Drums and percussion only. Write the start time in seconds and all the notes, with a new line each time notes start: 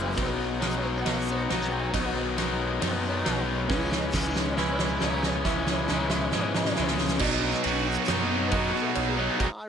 0.17 kick, snare, ride
0.62 snare, ride
1.06 snare, ride
1.50 snare, ride
1.94 kick, snare, ride
2.38 snare, ride
2.82 snare, ride
3.26 snare, ride
3.70 kick, snare
3.92 snare
4.14 kick, snare
4.36 snare
4.57 snare
4.79 snare
5.01 snare
5.23 snare
5.45 kick, snare
5.67 snare
5.88 snare
6.10 snare
6.32 snare
6.54 snare
6.65 snare
6.76 snare
6.88 snare
6.98 snare
7.09 snare
7.19 kick, crash
7.64 ride
8.08 snare, ride
8.51 kick, ride
8.95 ride
9.40 kick, ride